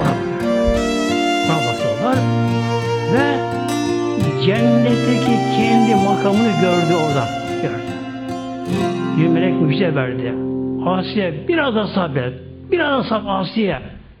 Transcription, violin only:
\new Staff \with { instrumentName = "Violin" } { \time 6/8 \key f \major \tempo 4. = 54 r8 d''8 e''8 f''4 d''8 | bes'2~ bes'8 r8 | r8 d''8 e''8 g''4. | f''2 r4 |
r2. | r2. | }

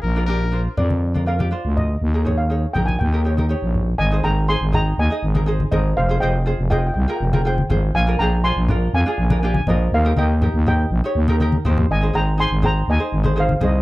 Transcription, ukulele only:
\new Staff \with { instrumentName = "Ukulele" } { \time 4/4 \key aes \major \tempo 4 = 122 r16 <d' f' bes'>16 <d' f' g'>16 r16 <d' f' c''>16 r16 <d' f' bes'>8 r16 <d' f' bes'>16 <d' f' bes'>16 <d' f' g'>16 <d' f' c''>8. r16 | r16 <ees' aes' bes'>16 <ees' aes' des''>16 r16 <ees' aes' des''>16 r16 <ees' aes' bes'>8 r16 <ees' g' bes'>16 <ees' g' des''>16 <ees' g' bes'>16 <ees' g' des''>8. r16 | r16 <ees' aes' c''>16 <ees' aes' bes'>16 r16 <ees' aes' c''>16 r16 <ees' aes' ees''>8 r16 <ees' aes' ees''>16 r16 <ees' aes' bes'>16 <ees' aes' c''>16 r16 <ees' aes' bes'>8 | r16 <f' aes' c''>16 <f' aes' c''>16 r16 <f' aes' c''>16 r16 <f' aes' c''>8 r16 <f' aes' bes'>16 r16 <f' aes' bes'>16 <f' aes' c''>16 r16 <f' aes' c''>8 |
r16 <d' f' bes'>16 <d' f' aes'>16 r16 <d' f' c''>16 r16 <d' f' bes'>8 r16 <d' f' aes'>16 r16 <d' f' bes'>16 <d' f' g'>16 r16 <d' f' bes'>8 | r16 <ees' g' bes'>16 <ees' g' bes'>16 r16 <ees' g' bes'>16 r16 <ees' g' bes'>8 r16 <ees' g' des''>16 r16 <ees' g' bes'>16 <ees' g' bes'>16 r16 <ees' g' c''>8 | r16 <ees' aes' c''>16 <ees' aes' c''>16 r16 <ees' aes' c''>16 r16 <ees' aes' c''>8 r16 <ees' aes' c''>16 r16 <ees' aes' c''>16 <ees' aes' c''>16 r16 <ees' aes' c''>8 | }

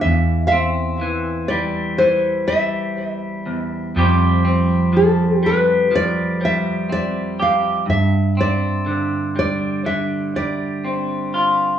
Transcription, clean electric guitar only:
\new Staff \with { instrumentName = "Clean electric guitar" } { \clef bass \time 4/4 \key c \major \tempo 4 = 61 << { e'8 c'4 g4 g4. | <f g c' g'>8 c'4 g4 g8 c'8 g'8 | r8 c'4 g4 g8 c'8 f'8 | } \\ { e,4 e4 e4. e,8 | f,4 f4 f2 | g,4 d4 d2 | } >> }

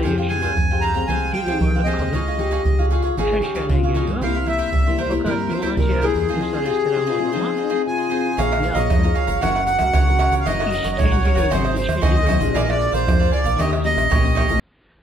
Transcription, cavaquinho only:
\new Staff \with { instrumentName = "Cavaquinho" } { \time 4/4 \key f \minor \tempo 4 = 115 <aes' c'' f'' g''>16 <c'' f'' g''>16 <aes' c'' f'' g''>16 <aes' c'' f'' g''>16 r16 <c'' f'' g''>16 <aes' c'' f'' g''>16 <c'' f'' g''>16 <aes' c'' f'' g''>8 <aes' c'' f'' g''>16 <aes' c'' f'' g''>16 r16 <c'' f'' g''>16 <aes' c'' f'' g''>8 | <ees' aes' des'' f''>16 <aes' des'' f''>16 <ees' aes' des'' f''>16 <ees' aes' des'' f''>16 r16 <aes' des'' f''>16 <ees' aes' des'' f''>16 <aes' des'' f''>16 <ees' aes' des'' f''>8 <ees' aes' des'' f''>16 <ees' aes' des'' f''>16 r16 <aes' des'' f''>16 <ees' aes' des'' f''>8 | <e' bes' c'' e''>16 <bes' c'' e''>16 <e' bes' c'' e''>16 <e' bes' c'' e''>16 r16 <bes' c'' e''>16 <e' bes' c'' e''>16 <bes' c'' e''>16 <e' bes' c'' e''>8 <e' bes' c'' e''>16 <e' bes' c'' e''>16 r16 <bes' c'' e''>16 <e' bes' c'' e''>8 | <f' aes' c'' ees''>16 <aes' c'' ees''>16 <f' aes' c'' ees''>16 <f' aes' c'' ees''>16 r16 <aes' c'' ees''>16 <f' aes' c'' ees''>16 <aes' c'' ees''>16 <f' aes' c'' ees''>8 <f' aes' c'' ees''>16 <f' aes' c'' ees''>16 r16 <aes' c'' ees''>16 <f' aes' c'' ees''>8 |
\key bes \minor <aes' des'' f'' bes''>16 <des'' f'' bes''>16 r16 <des'' f'' bes''>8 <des'' f'' bes''>16 <aes' des'' f'' bes''>16 <des'' f'' bes''>16 <ges' bes' des'' ges''>16 <bes' des'' ges''>16 r8 <ges' bes' des'' ges''>16 <bes' des'' ges''>16 <ges' bes' des'' ges''>16 <bes' des'' ges''>16 | <ees' bes' des'' ges''>16 <bes' des'' ges''>16 r16 <bes' des'' ges''>8 <bes' des'' ges''>16 <ees' bes' des'' ges''>16 <bes' des'' ges''>16 <ges' aes' c'' ees''>16 <aes' c'' ees''>16 r8 <ges' aes' c'' ees''>16 <aes' c'' ees''>16 <ges' aes' c'' ees''>16 <aes' c'' ees''>16 | <aes' bes' d'' f''>16 <bes' d'' f''>16 r16 <bes' d'' f''>8 <bes' d'' f''>16 <aes' bes' d'' f''>16 <bes' d'' f''>16 <ees' g' des'' ees''>16 <g' des'' ees''>16 r8 <ees' g' des'' ees''>16 <g' des'' ees''>16 <ees' g' des'' ees''>16 <g' des'' ees''>16 | }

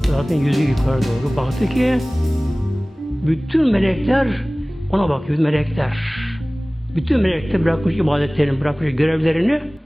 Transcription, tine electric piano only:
\new Staff \with { instrumentName = "Tine electric piano" } { \time 5/4 \key g \minor \tempo 4 = 123 f'4 d'8 c'4 bes8 c'4 c'8 ees'8 | f'4 d'8 c'4 bes8 d'4 d'8 f'8 | f'4 d'8 c'4 bes8 c'4 c'8 ees'8 | <g bes d' g'>1~ <g bes d' g'>4 | }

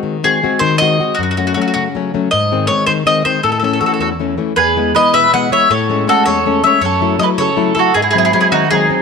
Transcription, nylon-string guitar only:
\new Staff \with { instrumentName = "Nylon-string guitar" } { \clef bass \time 6/8 \key gis \phrygian \tempo 4. = 106 <dis gis bis fis'>8 <gis bis fis'>8 <gis bis fis'>8 dis8 <gis bis fis'>8 <gis bis fis'>8 | fis,8 <fis a cis'>8 <fis a cis'>8 cis8 <fis a cis'>8 <fis a cis'>8 | gis,8 <dis gis bis>8 <dis gis bis>8 dis8 <dis gis bis>8 <dis gis bis>8 | a,8 <e a cis'>8 <e a cis'>8 e,8 <e a cis'>8 <e a cis'>8 |
e,8 <e gis b>8 <e gis b>8 b,8 <e gis b>8 <e gis b>8 | a,8 <gis a cis'>8 <gis a cis'>8 e,8 <gis a cis'>8 <gis a cis'>8 | fis,8 <fis a e'>8 <fis a e'>8 cis8 <fis a e'>8 <fis a e'>8 | gis,8 <fis gis bis>8 <fis gis bis>8 dis8 <fis gis bis>8 <fis gis bis>8 | }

